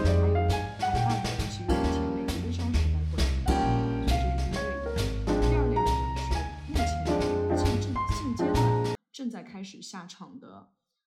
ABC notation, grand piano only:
X:1
M:4/4
L:1/8
Q:"Swing" 1/4=134
K:Bbmix
V:1 name="Grand piano"
d f a _g =g3 z | z6 z [_g=g]- | [_g=g]2 f2 _d B z2 | z b3 a2 f d |
z3 c'3 b2 |]
V:2 name="Grand piano"
[G,A,CE]2 z4 z [F,G,B,_D]- | [F,G,B,_D]2 z4 z [F,G,B,D]- | [F,G,B,_D]2 z4 z [F,A,C=D]- | [F,A,CD]2 z4 z [F,A,CD]- |
[F,A,CD] [F,A,CD] z3 [F,A,CD]3 |]